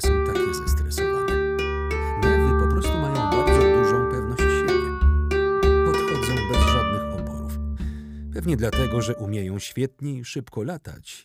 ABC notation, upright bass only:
X:1
M:7/8
L:1/8
Q:1/4=97
K:none
V:1 name="Upright bass" clef=bass
D,,2 D,,2 D,,3 | D,,2 D,,2 D,,3 | D,,2 D,,2 D,,3 | D,,2 D,,2 D,,3 |
D,, z6 |]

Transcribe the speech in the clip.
są takie zestresowane. Mewy po prostu mają bardzo dużą pewność siebie. Podchodzą bez żadnych oporów. Pewnie dlatego, że umieją świetnie i szybko latać